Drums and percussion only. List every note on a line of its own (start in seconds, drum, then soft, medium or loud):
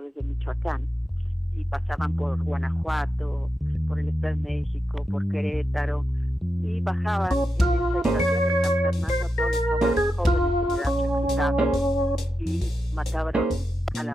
7.30 kick soft
7.30 open hi-hat soft
7.60 kick medium
7.60 ride medium
8.04 open hi-hat soft
8.19 kick soft
8.19 open hi-hat soft
8.63 closed hi-hat soft
8.93 open hi-hat soft
9.08 kick soft
9.08 open hi-hat soft
9.52 closed hi-hat soft
9.81 open hi-hat soft
9.96 kick soft
9.96 open hi-hat soft
10.25 kick medium
10.25 ride medium
10.69 open hi-hat soft
10.84 kick soft
10.84 open hi-hat soft
11.29 closed hi-hat soft
11.73 kick soft
11.73 open hi-hat soft
12.18 closed hi-hat soft
12.46 open hi-hat soft
12.61 kick soft
12.61 open hi-hat soft
13.06 closed hi-hat soft
13.50 kick soft
13.50 open hi-hat soft
13.95 closed hi-hat soft